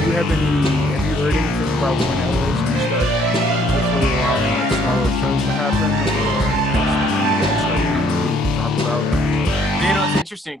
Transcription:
Already playing: distorted electric guitar G2 D3 G3, string machine A4
0.29 picked electric bass D2, kick, open hi-hat, shaker
0.62 snare, open hi-hat, shaker
0.95 picked electric bass G1, kick, open hi-hat, shaker
1.16 snare
1.30 picked electric bass A#1, distorted electric guitar A#2 F3 A#3, kick, open hi-hat, shaker
1.63 picked electric bass D2, open hi-hat, shaker
1.98 picked electric bass F1, snare, open hi-hat, shaker
2.16 picked electric bass F1
2.32 kick, open hi-hat, shaker
2.50 picked electric bass D2
2.66 string machine C5, open hi-hat, shaker
2.93 string machine D5
3.00 kick, open hi-hat, shaker
3.15 string machine E5
3.34 string machine F5, snare, open hi-hat, shaker
3.68 picked electric bass A#1, string machine D5, kick, open hi-hat, shaker
4.01 picked electric bass C#2, distorted electric guitar C#3 G#3 C#4, string machine E5, kick, open hi-hat, shaker
4.35 picked electric bass G#1, string machine F5, open hi-hat, shaker
4.69 picked electric bass G#1, snare, open hi-hat, shaker
4.88 picked electric bass C2
5.04 kick, open hi-hat, shaker
5.22 picked electric bass C2
5.38 string machine G5, open hi-hat, shaker
5.62 string machine A5
5.73 picked electric bass G#1, kick, open hi-hat, shaker
5.86 string machine A#5
6.05 string machine C6, snare, open hi-hat, shaker
6.40 picked electric bass C2, kick, open hi-hat, shaker
6.44 string machine A5
6.58 picked electric bass C#2
6.74 distorted electric guitar D2 A2 D3, picked electric bass D2, kick, crash, shaker
6.79 string machine G5
7.08 picked electric bass G2, open hi-hat, shaker
7.14 string machine A5
7.42 picked electric bass A1, snare, open hi-hat, shaker
7.61 picked electric bass A1
7.76 kick, open hi-hat, shaker
7.94 picked electric bass F2
8.09 open hi-hat, shaker
8.45 kick, open hi-hat
8.78 snare, open hi-hat, shaker
9.12 picked electric bass D2, kick, open hi-hat, shaker
9.31 snare
9.45 picked electric bass G1, distorted electric guitar G2 D3 G3, string machine G5, kick, open hi-hat, shaker
9.71 string machine A5
9.80 picked electric bass D2, open hi-hat, shaker
9.94 string machine A#5
10.14 picked electric bass D2, string machine C6, snare, open hi-hat, shaker

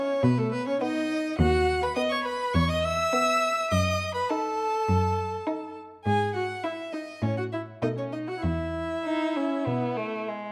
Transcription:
Already playing: viola C#4, violin C#5
0.23 cello B2, viola B3, violin B4
0.38 viola A3, violin A4
0.52 viola B3, violin B4
0.67 viola C#4, violin C#5
0.81 violin B3 D#5, viola D#4
1.38 cello D#2, viola F#4, violin F#5
1.82 viola B4, violin B5
1.95 violin B3 D#6, viola D#5
2.10 viola C#5, violin C#6
2.24 viola B4, violin B5
2.53 cello E2, viola C#5, violin C#6
2.69 viola D#5, violin D#6
2.83 viola E5, violin E6
3.13 violin B3
3.70 cello F#2, viola D#5, violin D#6
4.14 viola B4, violin B5
4.29 violin D#4 A5, viola A4
4.88 cello F#2
5.47 violin D#4
6.04 cello G#2, viola G#4, violin G#5
6.34 viola F#4, violin F#5
6.63 violin E4 E5, viola E4
6.92 viola D#4, violin D#5
7.22 cello A2, viola C#4, violin C#4 C#5
7.37 viola F#4, violin F#5
7.52 viola E4, violin E5
7.82 cello B2, violin A3 D#5, viola D#4
7.97 viola C#4, violin C#5
8.12 viola D#4, violin D#5
8.28 viola F#4, violin F#5
8.42 cello E2, viola E4, violin E5
9.05 violin D#4
9.36 violin C#4
9.67 cello B2, violin B3
9.97 violin A3
10.28 violin G#3

